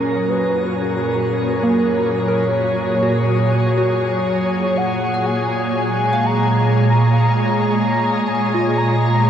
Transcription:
0.00 5.73 F#2 medium
0.00 9.29 A#2 medium
0.00 5.79 F#3 medium
0.00 0.98 C#4 medium
0.00 1.83 C#4 medium
0.00 9.29 G#4 medium
0.00 0.31 A#4 medium
0.29 0.81 B4 medium
0.29 9.29 C#5 medium
0.80 1.78 A#4 medium
1.63 5.17 A#3 medium
1.79 2.31 A#4 loud
2.28 3.23 A#4 medium
2.28 3.77 C#5 loud
3.03 3.76 F#4 medium
3.77 7.32 F#4 medium
3.77 4.79 C#5 loud
4.77 5.27 F#5 loud
5.14 6.33 G#5 medium
5.26 5.76 G#5 loud
5.77 9.29 A#2 medium
5.77 9.29 G#3 medium
5.77 6.28 G#5 loud
6.13 9.29 F5 medium
6.26 7.77 A#5 loud
7.77 8.29 A#5 loud
8.27 8.79 G#5 loud
8.54 9.29 F4 medium
8.77 9.29 A#5 loud

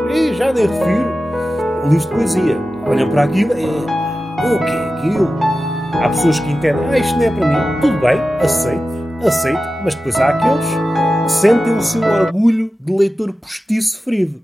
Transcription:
0.00 0.63 D#2 soft
0.00 0.63 A3 soft
0.00 0.58 B3 soft
0.00 0.62 F#4 soft
0.00 0.62 A4 medium
0.00 0.71 B4 medium
0.58 2.08 E2 soft
0.58 2.08 G#3 soft
0.58 2.08 B3 soft
0.58 2.09 E4 soft
0.69 0.84 D#5 medium
0.81 1.34 C#5 medium
1.33 1.60 B4 soft
1.58 2.12 A4 medium
2.11 2.85 G#1 soft
2.11 2.86 G#3 soft
2.11 2.86 B3 soft
2.11 2.86 E4 soft
2.11 2.37 G#4 medium
2.36 2.87 F#4 medium
2.86 3.62 G#1 soft
2.86 3.62 G#3 soft
2.86 3.62 B3 soft
2.86 3.62 E4 soft
2.86 3.64 G#4 medium
3.63 4.37 A1 soft
3.63 4.37 E3 soft
3.63 4.37 C#4 soft
3.63 4.38 E4 soft
3.88 4.39 G#5 medium
4.38 5.13 G#1 soft
4.38 5.13 E3 soft
4.38 5.14 B3 soft
4.38 5.14 E4 soft
4.38 4.64 F#5 medium
4.61 5.14 E5 medium
5.15 5.91 A1 soft
5.15 5.92 C#3 soft
5.15 5.92 C#4 soft
5.15 5.92 F#4 soft
5.41 5.94 A5 medium
5.93 6.71 B1 soft
5.93 6.71 D#3 soft
5.93 6.72 B3 soft
5.93 6.72 A4 soft
5.93 6.20 G#5 medium
6.18 6.73 F#5 medium
6.73 7.53 E2 soft
6.73 7.54 E3 soft
6.73 7.54 B3 soft
6.73 7.54 G#4 soft
6.99 7.42 G#5 medium
7.42 7.56 E5 medium
7.54 8.39 B1 soft
7.54 8.39 D#3 soft
7.54 8.39 C#4 soft
7.54 8.39 A4 soft
7.54 7.83 F#5 medium
7.83 8.12 C#5 medium
8.11 8.41 D#5 medium
8.40 10.11 E2 soft
8.40 10.12 E3 soft
8.40 10.12 B3 soft
8.40 10.12 G#4 soft
8.40 9.25 E5 medium
9.27 9.56 E5 medium
9.55 10.15 F#5 medium
10.15 10.43 A1 soft
10.15 10.43 E5 medium
10.42 10.68 E3 soft
10.42 10.68 C#4 soft
10.42 10.68 A4 soft
10.42 10.96 A5 medium
10.72 10.95 E3 soft
10.72 10.95 C#4 soft
10.72 10.96 A4 soft
10.95 11.21 E3 soft
10.95 11.22 C#4 soft
10.95 11.22 A4 soft
10.95 11.49 G#5 medium
11.25 11.48 E3 soft
11.25 11.48 C#4 soft
11.25 11.49 A4 soft
11.48 11.75 E3 soft
11.48 11.75 C#4 soft
11.48 11.75 A4 soft
11.48 12.03 F#5 medium
11.78 12.04 A1 soft
12.02 12.28 F#3 soft
12.02 12.28 D4 soft
12.02 12.28 B4 soft
12.02 12.29 E5 medium
12.28 12.31 D5 medium

